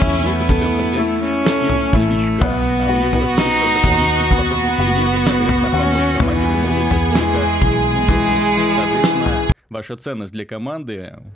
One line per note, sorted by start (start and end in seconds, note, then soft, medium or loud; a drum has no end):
0.00 1.90 E2 medium
0.00 0.49 A3 medium
0.00 0.28 C#4 loud
0.00 0.02 E4 medium
0.00 1.89 E4 medium
0.00 0.95 E4 medium
0.00 kick loud
0.00 floor tom medium
0.27 1.01 B3 medium
0.49 1.43 A3 medium
0.49 kick medium
0.49 floor tom medium
0.96 1.22 A3 medium
0.96 1.92 E4 medium
1.24 1.97 C#4 medium
1.45 2.38 A3 medium
1.45 snare loud
1.70 floor tom medium
1.93 2.38 A1 medium
1.93 2.45 A3 medium
1.93 2.40 E4 soft
1.93 kick medium
2.41 3.80 B1 loud
2.41 3.36 B3 medium
2.41 3.39 B3 medium
2.41 6.16 F#4 medium
2.41 kick loud
2.41 floor tom loud
2.89 3.83 F#4 medium
3.13 floor tom medium
3.38 4.31 B3 medium
3.38 4.32 D#4 medium
3.38 snare loud
3.84 4.75 D#2 medium
3.84 4.78 F#4 soft
3.84 kick loud
3.84 floor tom medium
4.31 5.25 B3 medium
4.31 5.70 B3 loud
4.31 kick medium
4.31 floor tom medium
4.78 5.69 F#1 medium
4.78 5.72 F#4 medium
5.27 6.18 B3 medium
5.27 snare loud
5.49 floor tom medium
5.73 6.17 D#2 medium
5.73 6.24 C#4 medium
5.73 6.19 F#4 medium
6.20 6.87 E2 loud
6.20 6.67 E3 medium
6.20 7.19 B3 medium
6.20 9.52 G#4 medium
6.20 floor tom loud
6.69 7.14 E3 medium
6.91 7.58 E2 loud
6.91 floor tom medium
7.15 7.60 E3 medium
7.15 7.87 G#3 medium
7.15 snare loud
7.62 9.46 B1 medium
7.62 8.07 E3 soft
7.62 kick loud
7.62 floor tom medium
7.88 9.24 G#3 loud
8.09 8.55 E3 medium
8.09 kick medium
8.09 floor tom medium
8.57 9.02 E3 medium
9.03 9.48 E3 medium
9.03 snare loud
9.26 floor tom medium